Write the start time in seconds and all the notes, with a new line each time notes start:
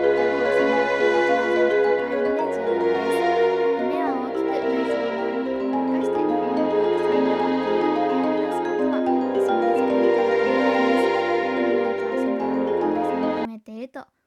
Already playing: C#2 F4 B4
0.04 G#4
0.18 B4 G#5
0.31 C#4
0.46 G#4 C#5
0.59 C#4 D#5
0.73 C#5 G#5
1.00 F4 G#4
1.14 B4 G#5
1.29 C#4 F5
1.43 F4
1.56 B4 D#5
1.70 G#4
1.84 B4 G#5
1.99 C#4
2.12 G#4 C#5
2.25 C#4 D#5
2.39 F#2 F4 A#4 C#5 A#5
2.67 F4 A#4
2.81 A#4 A#5
2.95 C#4 F#5
3.10 F4
3.22 A#4 F5
3.36 F#4 A#4
3.50 A#4 A#5
3.65 C#4
3.79 F#4 D#5
3.93 C#4 F5
4.06 C2 E4 A#4 C5 G5
4.34 E4 G4
4.48 A#4 G5
4.62 C4 E5
4.77 E4
4.89 A#4 D5
5.04 G4
5.18 A#4 G5
5.33 C4
5.46 G4 C5
5.60 C4 D5
5.73 F2 C4 D#4 G#4 G#5
5.88 C5
6.01 F4 G#4
6.15 D#4 G#5
6.29 G#4 F5
6.43 C4
6.57 D#4 D#5
6.71 G#4
6.84 F4 G#5
6.98 G#4
7.12 C4 D5
7.26 F4 D#5
7.40 C4 G#5
7.54 C5
7.67 F4 G#4
7.81 D#4 G#5
7.95 G#4 F5
8.10 C4
8.23 D#4 D#5
8.37 G#4
8.51 F4 G#5
8.65 G#4
8.79 C4 D5
8.93 F4 D#5
9.06 G2 C4 F4 A#4 G5
9.21 C5
9.35 G4
9.49 F4 G5
9.62 A#4 F5
9.76 C4
9.90 F4 D5
10.04 G4 A#4
10.18 G4 G5
10.32 A#4
10.46 C4 C5
10.60 G4 D5
10.73 C4 G5
10.87 C5
11.01 G4
11.15 F4 G5
11.29 A#4 F5
11.43 C4
11.57 F4 D5
11.70 G4 A#4
11.84 G4 G5
11.98 A#4
12.12 C4 C5
12.26 G4 D5
12.40 F2 C4 D#4 G#4 G#5
12.54 C5
12.67 F4 G#4
12.81 D#4 G#5
12.96 G#4 F5
13.10 C4
13.23 D#4 D#5
13.37 G#4